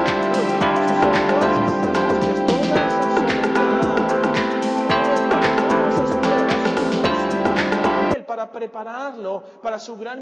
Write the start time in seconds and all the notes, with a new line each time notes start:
Already playing: D3 F3 G3 C4 D4 E4 F4 G4 C5 E5
0.07 kick, clap, high conga, shaker
0.22 shaker
0.34 open hi-hat, high conga, shaker
0.49 shaker
0.61 G3 D4 E4 F4 G4, kick, low conga, shaker
0.76 shaker
0.88 high conga, shaker
1.02 D2 G3 D4 E4 F4 A4, cross-stick, high conga, shaker
1.14 kick, clap, low conga, shaker
1.29 cross-stick, high conga, shaker
1.41 D2 G3 D4 E4 F4 C5, shaker
1.56 mid tom, high conga
1.68 C2, kick, low conga, shaker
1.83 E2, high conga, shaker
1.95 G3 D4 E4 F4 C5, cross-stick, snare, shaker
2.09 D2, shaker
2.22 kick, snare, high conga, shaker
2.36 shaker
2.48 C2, snare, open hi-hat, high conga, shaker
2.63 snare, shaker
2.75 A1 A3 C4 E4 G4 B4, kick, low conga, shaker
2.90 shaker
3.02 high conga, shaker
3.17 A1, cross-stick, high conga, shaker
3.28 kick, clap, low conga, shaker
3.43 cross-stick, high conga, shaker
3.55 G1 A3 B3 E4 G4 B4, cross-stick, shaker
3.62 C4
3.71 high conga
3.82 A1, kick, low conga, shaker
3.97 A1, cross-stick, high conga, shaker
4.09 A3 C4 E4 G4 C5, shaker
4.24 G1, cross-stick, shaker
4.35 kick, clap, high conga, shaker
4.51 shaker
4.62 open hi-hat, high conga, shaker
4.77 shaker
4.89 A3 C4 E4 G4 C5, kick, low conga, shaker
5.04 shaker
5.16 high conga, shaker
5.31 A1 A3 C4 E4 G4 A4, cross-stick, high conga, shaker
5.43 kick, clap, low conga, shaker
5.58 cross-stick, high conga, shaker
5.70 A1 A3 C4 E4 G4 B4, shaker
5.85 high conga
5.96 G1, kick, low conga, shaker
6.11 D2, high conga, shaker
6.23 A3 C4 E4 G4 C#5, cross-stick, snare, shaker
6.32 D5
6.38 C2, shaker
6.50 kick, clap, high conga, shaker
6.65 cross-stick, snare, shaker
6.77 A1, cross-stick, open hi-hat, high conga, shaker
6.92 snare, shaker
7.04 D2 D3 F3 G3 D4 E4 F4 G4 C5 E5, kick, low conga, shaker
7.19 shaker
7.31 high conga, shaker
7.45 D2, cross-stick, high conga, shaker
7.57 kick, clap, low conga, shaker
7.72 cross-stick, high conga, shaker
7.84 C2 G3 D4 E4 F4 G4, cross-stick, shaker
7.99 high conga
8.11 D2, kick, low conga